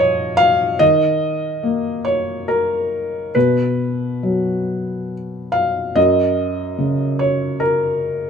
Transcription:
0.00 0.77 A#2 medium
0.00 0.81 F3 medium
0.00 0.39 C#5 loud
0.00 0.79 D#5 loud
0.00 0.37 F5 loud
0.37 0.79 F5 loud
0.79 3.30 D#3 medium
0.79 2.04 D#5 loud
1.63 3.35 A#3 soft
2.05 2.47 C#5 medium
2.48 3.35 A#4 medium
3.35 5.93 B2 medium
3.35 5.11 B4 medium
4.23 5.96 F#3 soft
5.52 5.95 F5 medium
5.96 8.29 F#2 medium
5.96 7.20 D#5 medium
6.78 8.29 C#3 soft
7.19 7.61 C#5 medium
7.60 8.29 A#4 medium

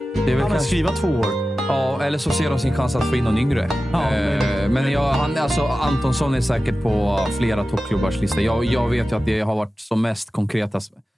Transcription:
0.00 0.15 D4 medium
0.00 0.15 G4 medium
0.00 0.15 A#4 medium
0.14 0.58 G#1 loud
0.14 0.50 G#3 medium
0.14 0.51 C4 loud
0.14 0.51 G4 medium
0.14 0.49 A#4 loud
0.50 0.87 C4 medium
0.50 0.87 G4 medium
0.50 0.86 A#4 medium
0.68 0.83 G1 loud
0.86 1.15 D#2 medium
0.86 1.22 G#3 medium
0.86 1.23 C4 medium
0.86 1.22 G4 medium
0.86 1.20 A#4 loud
0.86 1.20 A#4 medium
1.21 2.24 G2 loud
1.21 1.58 G4 medium
1.21 1.57 A#4 medium
1.21 1.59 C5 loud
1.25 1.56 C4 soft
1.58 1.93 C4 medium
1.58 2.31 G#4 medium
1.58 1.90 A#4 medium
1.92 2.27 C4 soft
1.92 2.27 A#4 soft
2.27 2.56 F2 medium
2.27 2.63 G#3 medium
2.27 2.63 C4 medium
2.27 3.02 F4 medium
2.27 2.63 G4 medium
2.27 2.62 A#4 medium
2.62 2.92 D#2 medium
2.62 2.98 G3 soft
2.62 2.99 A#3 soft
2.62 2.98 D4 medium
2.98 3.41 D#2 loud
2.98 3.34 D#3 medium
2.98 3.34 G3 medium
2.98 3.33 A#3 medium
2.98 3.31 D4 medium
2.98 3.73 G4 medium
3.32 3.69 G3 soft
3.32 3.70 A#3 soft
3.32 3.69 D4 medium
3.51 3.70 F2 loud
3.68 3.97 A#1 medium
3.68 4.04 D#3 medium
3.68 4.05 G3 medium
3.68 4.04 A#3 medium
3.68 4.02 D4 loud
3.68 4.40 A#4 loud
4.04 4.33 D2 medium
4.04 4.41 G3 soft
4.04 4.41 A#3 medium
4.04 4.40 D4 medium
4.40 4.54 C2 loud
4.40 4.76 C3 medium
4.40 4.77 G3 medium
4.40 4.76 A#3 medium
4.40 5.43 C5 loud
4.44 4.74 D#4 medium
4.58 4.72 C2 medium
4.75 5.12 A#3 medium
4.75 5.11 D#4 medium
4.79 5.11 G3 soft
4.94 5.08 A#1 medium
5.11 5.25 C2 medium
5.11 5.47 C3 medium
5.11 5.47 G3 medium
5.11 5.47 A#3 medium
5.11 5.45 D#4 medium
5.11 5.46 A#4 loud
5.46 5.75 A#1 medium
5.46 5.82 A#3 medium
5.46 5.82 D#4 medium
5.46 5.81 F4 medium
5.50 5.81 G3 soft
5.82 6.25 C2 medium
5.82 6.18 C3 medium
5.82 6.18 G3 medium
5.82 6.17 A#3 medium
5.82 6.15 D#4 medium
5.87 6.87 G4 medium
6.16 6.52 G3 soft
6.16 6.53 A#3 soft
6.16 6.52 D#4 soft
6.35 6.49 A#1 medium
6.53 6.81 G1 medium
6.53 6.88 C3 medium
6.53 6.88 G3 medium
6.53 6.89 A#3 medium
6.53 6.87 D#4 medium
6.88 7.91 C2 medium
6.88 7.23 G3 soft
6.88 7.24 A#3 soft
6.88 7.24 D#4 medium
7.17 7.24 C5 medium
7.23 7.59 C3 medium
7.23 7.60 G3 medium
7.23 7.60 A#3 medium
7.23 7.58 D#4 medium
7.23 7.74 A#4 medium
7.59 7.95 G3 soft
7.59 7.96 A#3 soft
7.59 7.95 D#4 medium
7.77 8.30 C5 medium
7.94 8.23 A#1 medium
7.94 8.30 C3 soft
7.94 8.31 G3 medium
7.94 8.31 A#3 medium
7.94 8.29 D#4 medium
8.30 8.58 D#2 medium
8.30 8.66 A#3 soft
8.30 8.65 D#4 soft
8.30 9.36 C5 medium
8.34 8.66 G3 soft
8.65 9.08 C2 loud
8.65 9.01 C3 medium
8.65 9.02 G3 medium
8.65 9.02 A#3 medium
8.65 9.00 D#4 medium
9.01 9.36 G3 soft
9.01 9.36 A#3 medium
9.01 9.36 D#4 soft
9.18 9.33 D2 medium

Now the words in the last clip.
Det är väl Han vill kanske- skriva två år. Ja, eller så ser de sin chans att få in någon yngre. Ja, Eh, men jag, han, alltså, Antonsson är säkert på flera toppklubbars lista. Jag, jag vet ju att det har varit som mest konkreta